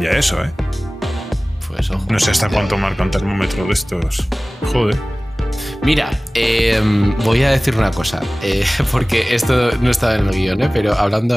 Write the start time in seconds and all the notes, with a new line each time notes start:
0.12 D#2 A#3 D#4 F4 G4, kick, closed hi-hat
0.58 F2 A#3 D#4 F4 G4, kick
0.73 closed hi-hat
1.02 D2 A#3 D#4 F4 G4, snare
1.32 D#2, kick, closed hi-hat
1.79 F2, kick
1.92 high tom
2.09 mid tom
2.22 D2 A#3 D#4 F4 G4, mid tom
2.39 floor tom
2.52 G1 A#3 D4 G4 A4, kick, crash
2.99 A1 A#3 D4 G4 A4, kick
3.12 closed hi-hat
3.42 F1 A#3 D4 G4 A4, snare
3.72 G1, kick, closed hi-hat
4.02 kick
4.19 A#1
4.32 cross-stick, snare, closed hi-hat
4.62 G1 A#3 D4 G4 A4
4.92 G1 A#3 D4 G4 A4, kick, closed hi-hat
5.39 A1 A#3 D4 G4 A4, kick
5.52 closed hi-hat
5.82 F1 A#3 D4 G4 A4
6.12 G1, kick, closed hi-hat
6.42 snare
6.59 A#1, kick
6.72 cross-stick, snare, closed hi-hat
7.02 G1 A#3 D4 G4 A4
7.19 snare
7.32 D#2 A#3 D#4 F4 G4, kick, closed hi-hat
7.79 F2 A#3 D#4 F4 G4, kick
7.92 closed hi-hat
8.22 D2 A#3 D#4 F4 G4, snare
8.52 D#2, kick, closed hi-hat
8.82 kick, snare
8.99 F2
9.12 cross-stick, snare, closed hi-hat
9.42 D2 A#3 D#4 F4 G4
9.72 D#2 A#3 D#4 F4 G4, kick, closed hi-hat
10.19 F2 A#3 D#4 F4 G4, kick
10.32 closed hi-hat
10.62 D2 A#3 D#4 F4 G4
10.92 D#2, kick, closed hi-hat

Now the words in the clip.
ya eso, ¿eh? Pues ojo. No sé hasta ya. cuánto marca un termómetro de estos. Joder. Mira, eh, voy a decir una cosa, eh, porque esto no estaba en el guion, ¿eh? pero hablando